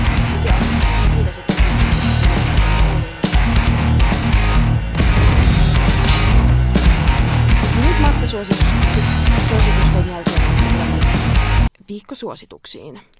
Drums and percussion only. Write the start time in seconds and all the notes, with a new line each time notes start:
0.07 kick
0.17 kick, china
0.50 kick
0.61 snare, china
0.83 kick
1.04 kick, china
1.48 snare, china
1.59 kick
1.81 kick
1.92 kick, crash, china
2.25 kick
2.36 snare, china
2.57 kick
2.79 kick, china
3.23 snare, china
3.34 kick
3.56 kick
3.67 kick, china
4.00 kick
4.11 snare, china
4.33 kick
4.55 kick, china
4.99 snare, china
5.22 snare
5.32 floor tom
5.43 kick, china, crash
5.76 kick
5.87 snare, china
6.09 kick
6.31 kick, china
6.75 snare, china
6.86 kick
7.08 kick
7.18 kick, china
7.51 kick
7.62 snare, china
7.84 kick
8.06 kick, china
8.50 snare, china
8.61 kick
8.83 kick
8.94 kick, crash, china
9.27 kick
9.37 snare, china
9.60 kick
9.82 kick, china
10.26 snare, china
10.37 kick
10.59 kick
10.70 kick, china
11.03 kick
11.13 snare, china
11.36 kick
11.57 kick, china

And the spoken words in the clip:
Mut joo, niin siitä sitten enemmän joskus joulun, joulun läheisyydessä. Ja nyt matkasuositusten jälkeen onkin hyvä mennä viikkosuosituksiin.